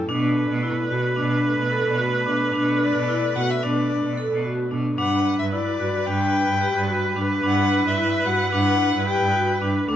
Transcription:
Already playing: B3
0.08 B2 A3 D4 B4
0.49 B2
0.63 E4
0.90 B2 F#4
1.16 B2 D4
1.59 B2
1.72 A4
1.86 B2
1.98 F#4
2.26 B2 D4
2.53 B2 D4
2.82 D5
2.95 B2
3.08 E4
3.35 B2 F#4 F#5
3.50 E5
3.63 B2 D4 D5
4.04 B2
4.17 A4
4.30 B2
4.45 F#4
4.71 B2 D4
4.97 G2 F#3 G3 D4 B4 F#5
5.39 G2 E5
5.52 E4 D5
5.80 G2 F#4
6.07 G2 D4 G5
6.48 G2
6.61 G4
6.75 G2
6.89 F#4
7.16 G2 D4
7.42 G2 D4 E4
7.47 F#5
7.84 G2 E5
7.98 E4
8.25 G2 F#4 F#5
8.52 G2 D4 F#5
8.93 G2
9.07 G4 G5
9.21 G2
9.34 F#4
9.62 G2 D4
9.87 D2 D3 D4 F#4 A4

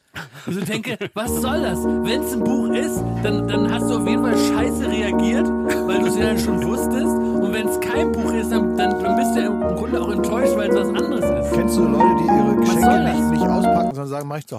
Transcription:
1.26 D#2
1.55 D#4 F#4
1.84 A#3 D#4 F#4
2.12 D#4 F#4
2.40 A#3 D#4 F#4
2.69 D#4 F#4
2.96 A#1
3.24 D4 G#4
3.53 A#3 D4 G#4
3.81 D4 G#4
4.06 A#3 D4 G#4
4.32 D4 G#4
4.58 D#2
4.84 D#4 F#4
5.12 A#3 D#4 F#4
5.38 D#4 F#4
5.65 A#3 D#4 F#4
5.93 D#4 F#4
6.19 D#2
6.47 D#4 F#4
6.76 A#3 D#4 F#4
7.04 D#4 F#4
7.34 A#3 D#4 F#4
7.65 D#4 F#4
7.93 D#2 A#4
8.24 D#4 F#4
8.52 A#3 D#4 F#4
8.79 D#4 F#4 F#5
9.04 A#3 D#4 F#4 F5
9.36 D#4 F#4
9.61 D#2 D#5
9.91 B3 F4
10.18 G#3 B3 F4
10.42 B3 F4 C#5
10.68 G#3 B3 F4 B4
10.98 B3 F4
11.22 D2 D5
11.52 A#3 F4
11.77 G#3 A#3 F4
12.00 A#3 F4 A#5
12.28 G#3 A#3 F4 G#5
12.57 A#3 F4
12.81 D#2 F#5
13.13 A#3 D#4
13.41 F#3 A#3 D#4
13.64 A#3 D#4 F5

